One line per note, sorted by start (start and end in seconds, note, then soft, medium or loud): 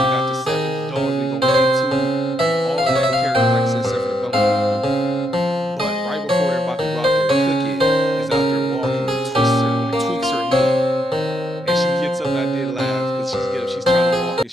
0.00 0.38 C3 soft
0.00 1.41 C4 soft
0.00 0.40 G4 medium
0.46 0.87 D#3 soft
0.46 1.44 G#4 medium
0.96 1.35 C#3 soft
1.42 1.82 C3 medium
1.42 3.33 C4 soft
1.42 1.50 C5 medium
1.48 1.57 C#5 medium
1.54 2.40 C5 medium
1.91 2.31 C#3 soft
2.39 2.79 E3 medium
2.39 2.73 E5 medium
2.78 2.87 F5 medium
2.87 3.28 C3 medium
2.87 2.96 E5 medium
2.96 3.05 C#5 medium
3.03 3.13 E5 medium
3.13 3.37 F5 medium
3.35 3.75 A#2 medium
3.35 4.30 C4 soft
3.35 4.19 G5 medium
3.85 4.24 G2 medium
4.33 4.74 G#2 medium
4.33 7.25 C4 soft
4.33 5.59 F5 medium
4.84 5.23 C#3 medium
5.33 5.72 F3 medium
5.80 6.20 G#3 soft
5.80 6.22 D#5 medium
6.29 6.70 F3 soft
6.29 6.93 C#5 medium
6.79 7.19 D#3 medium
7.04 7.29 C5 medium
7.29 7.70 C#3 medium
7.29 9.32 C#4 soft
7.29 7.72 C#5 medium
7.80 8.21 D#3 medium
7.80 8.24 C5 medium
8.31 8.73 C#3 medium
8.31 9.09 A#4 medium
8.83 9.25 C3 soft
9.08 9.35 G#4 medium
9.35 9.81 A#2 soft
9.35 10.48 C#4 soft
9.35 10.09 G4 medium
9.93 10.40 A#3 soft
10.23 10.52 F4 medium
10.51 10.99 C3 soft
10.51 12.74 C4 soft
10.51 11.67 C#5 medium
11.12 11.57 D#3 soft
11.68 12.12 F3 soft
11.68 13.08 C5 medium
12.25 12.68 C#3 soft
12.79 13.22 C3 soft
12.79 13.83 C4 soft
13.33 13.76 G2 soft
13.86 14.28 F3 medium
13.86 14.43 C4 soft
13.86 14.12 C5 medium
14.13 14.38 G#4 medium
14.38 14.43 C3 soft
14.38 14.43 A#4 medium